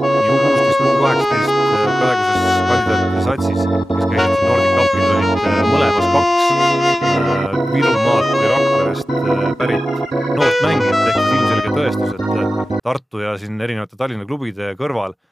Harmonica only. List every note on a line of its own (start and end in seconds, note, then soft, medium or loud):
0.03 1.08 C#5 loud
1.07 1.23 A#4 medium
1.22 1.34 G#4 medium
1.33 1.45 D#4 medium
1.48 1.88 G#4 medium
1.86 3.36 F#4 medium
4.18 4.25 F#4 medium
4.18 4.25 A#4 medium
4.18 5.23 C#5 loud
5.22 5.34 A#4 medium
5.35 5.49 G#4 medium
5.48 5.63 D#4 medium
5.62 6.01 G#4 loud
5.99 7.50 F4 loud
7.82 7.97 A#4 loud
7.95 8.23 C#5 medium
8.21 8.35 D#5 medium
8.34 8.82 C#5 loud
10.41 10.50 E4 medium
10.41 10.47 G#4 medium
10.41 10.64 B4 loud
10.67 10.78 G#4 medium
10.80 10.90 B4 medium
10.92 11.20 E5 medium
11.18 11.67 D#5 medium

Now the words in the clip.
nii U kuusteist kui U kaheksateist eh, praeguses kandidaatide satsis, kes käisid siin Nordic Cupil, olid eh, mõlemas kaks Virumaalt või Rakverest pärit noort mängijat, ehk siis ilmselge tõestus, et Tartu ja siin erinevate Tallinna klubide kõrval